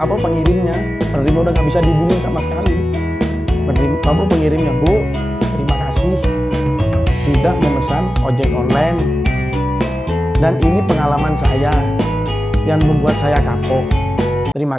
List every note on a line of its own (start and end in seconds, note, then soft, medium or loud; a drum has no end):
0.00 0.14 B1 medium
0.00 0.18 B3 medium
0.00 0.18 F#4 medium
0.18 0.42 A1 medium
0.18 0.45 D#4 medium
0.18 0.45 B4 medium
0.18 closed hi-hat medium
0.45 0.93 B1 loud
0.45 0.72 B3 medium
0.45 0.73 F#4 medium
0.45 kick loud
0.45 closed hi-hat medium
0.73 1.25 G#3 medium
0.73 1.25 E4 medium
0.73 closed hi-hat medium
1.01 1.24 A1 medium
1.01 snare medium
1.01 closed hi-hat medium
1.27 1.51 B1 medium
1.27 1.56 A3 medium
1.27 1.55 F#4 medium
1.27 kick medium
1.27 closed hi-hat medium
1.55 1.79 B1 medium
1.55 1.83 E4 medium
1.55 1.82 B4 medium
1.55 kick medium
1.55 closed hi-hat medium
1.82 2.07 A1 medium
1.82 2.10 B3 medium
1.82 2.10 G#4 medium
1.82 kick medium
1.82 closed hi-hat medium
2.09 2.34 B1 medium
2.09 2.38 B3 medium
2.09 2.37 F#4 medium
2.09 snare loud
2.09 closed hi-hat medium
2.38 2.61 D#2 medium
2.38 2.66 D#4 medium
2.38 2.65 B4 medium
2.38 closed hi-hat medium
2.66 3.13 E2 loud
2.66 2.93 B3 medium
2.66 2.94 F#4 medium
2.66 kick loud
2.66 closed hi-hat medium
2.93 3.46 G#3 medium
2.93 3.45 E4 medium
2.93 closed hi-hat medium
3.21 3.45 D#2 medium
3.21 snare medium
3.21 closed hi-hat medium
3.48 3.95 E2 medium
3.48 3.77 A3 medium
3.48 3.75 F#4 medium
3.48 kick medium
3.48 closed hi-hat medium
3.76 4.04 E4 medium
3.76 4.03 B4 medium
3.76 kick medium
3.76 closed hi-hat medium
4.03 4.27 E2 medium
4.03 4.31 B3 medium
4.03 4.31 G#4 medium
4.03 kick medium
4.03 closed hi-hat medium
4.30 4.55 D#2 medium
4.30 4.59 B3 medium
4.30 4.57 F#4 medium
4.30 snare loud
4.30 closed hi-hat medium
4.58 4.82 B1 medium
4.58 4.86 D#4 medium
4.58 4.86 B4 medium
4.58 closed hi-hat medium
4.86 5.33 C#2 loud
4.86 5.14 C#4 medium
4.86 5.14 F#4 medium
4.86 kick loud
4.86 closed hi-hat medium
5.14 5.66 G#3 medium
5.14 5.66 E4 medium
5.14 closed hi-hat medium
5.41 5.64 B1 medium
5.41 snare medium
5.41 closed hi-hat medium
5.68 5.92 C#2 medium
5.68 5.96 B3 medium
5.68 5.96 G#4 medium
5.68 kick medium
5.68 closed hi-hat medium
5.96 6.20 C#2 medium
5.96 6.23 E4 medium
5.96 6.22 C#5 medium
5.96 kick medium
5.96 closed hi-hat medium
6.23 6.47 B1 medium
6.23 6.51 D#4 medium
6.23 6.50 B4 medium
6.23 kick medium
6.23 closed hi-hat medium
6.51 6.75 C#2 medium
6.51 6.79 D#4 medium
6.51 6.78 B4 medium
6.51 snare medium
6.66 high tom medium
6.79 7.02 A1 medium
6.79 7.07 E4 medium
6.79 7.06 C#5 medium
6.79 mid tom medium
6.93 floor tom medium
7.06 7.30 B1 loud
7.06 7.34 B3 medium
7.06 7.34 F#4 medium
7.06 kick loud
7.06 crash medium
7.34 7.57 B1 medium
7.34 7.61 C#4 medium
7.34 7.60 A4 medium
7.34 kick loud
7.34 closed hi-hat medium
7.61 7.84 C#2 medium
7.61 7.88 D#4 medium
7.61 7.87 B4 medium
7.61 snare medium
7.61 closed hi-hat medium
7.88 8.12 B1 medium
7.88 8.40 B3 medium
7.88 8.40 G#4 medium
7.88 closed hi-hat medium
8.16 8.39 B2 medium
8.16 kick medium
8.16 closed hi-hat medium
8.43 8.67 D#2 medium
8.43 8.71 A3 medium
8.43 8.70 F#4 medium
8.43 kick medium
8.43 closed hi-hat medium
8.70 8.94 B1 medium
8.70 8.98 B3 medium
8.70 8.98 G#4 medium
8.70 snare loud
8.70 closed hi-hat medium
8.98 9.21 C#2 medium
8.98 9.26 A3 medium
8.98 9.24 F#4 medium
8.98 closed hi-hat medium
9.25 9.49 C2 medium
9.25 9.53 C4 medium
9.25 9.53 G4 medium
9.25 kick loud
9.25 closed hi-hat medium
9.52 9.99 C2 medium
9.52 9.81 D4 medium
9.52 9.80 B4 medium
9.52 closed hi-hat medium
9.81 10.09 E4 medium
9.81 10.08 C5 medium
9.81 snare loud
9.81 closed hi-hat medium
10.07 10.31 E2 medium
10.07 10.60 C4 medium
10.07 10.60 A4 medium
10.07 closed hi-hat medium
10.35 10.59 C3 loud
10.35 kick medium
10.35 closed hi-hat medium
10.61 10.86 G2 medium
10.61 10.90 B3 medium
10.61 10.89 G4 medium
10.61 kick medium
10.61 closed hi-hat medium
10.89 11.13 C2 medium
10.89 11.18 C4 medium
10.89 11.17 A4 medium
10.89 snare loud
10.89 closed hi-hat medium
11.17 11.41 B1 medium
11.17 11.44 B3 medium
11.17 11.44 G4 medium
11.17 closed hi-hat medium
11.44 11.68 G#1 loud
11.44 11.73 B3 medium
11.44 11.72 G#4 medium
11.44 kick loud
11.44 closed hi-hat medium
11.72 11.96 G#1 medium
11.72 12.00 C#4 medium
11.72 12.00 A4 medium
11.72 kick loud
11.72 closed hi-hat medium
11.99 12.23 A1 medium
11.99 12.28 D#4 medium
11.99 12.27 B4 medium
11.99 snare loud
11.99 closed hi-hat medium
12.26 12.51 G#1 medium
12.26 12.79 B3 medium
12.26 12.79 G#4 medium
12.26 closed hi-hat medium
12.54 12.78 G#2 medium
12.54 kick medium
12.54 closed hi-hat medium
12.80 13.05 B1 medium
12.80 13.10 A3 medium
12.80 13.09 F#4 medium
12.80 kick medium
12.80 closed hi-hat medium
13.07 13.32 G#1 medium
13.07 13.37 B3 medium
13.07 13.36 G#4 medium
13.07 snare loud
13.07 closed hi-hat medium
13.36 13.83 F#1 medium
13.36 13.62 A3 medium
13.36 13.62 F#4 medium
13.36 kick medium
13.36 closed hi-hat medium
13.63 13.91 A3 medium
13.63 13.91 F#4 medium
13.63 closed hi-hat medium
13.91 14.15 F#1 medium
13.91 14.18 C#4 medium
13.91 14.17 A4 medium
13.91 kick loud
13.91 closed hi-hat medium
14.18 14.42 F#1 medium
14.18 14.46 F#4 medium
14.18 14.45 B4 medium
14.18 snare loud
14.18 closed hi-hat medium
14.45 14.52 A1 medium
14.45 14.52 C#4 medium
14.45 14.52 A4 medium
14.45 closed hi-hat medium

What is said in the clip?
apa pengirimnya penerima udah nggak bisa dihubungin sama sekali penerima apa pengirimnya bu terima kasih sudah memesan ojek online dan ini pengalaman saya yang membuat saya kapok. Terima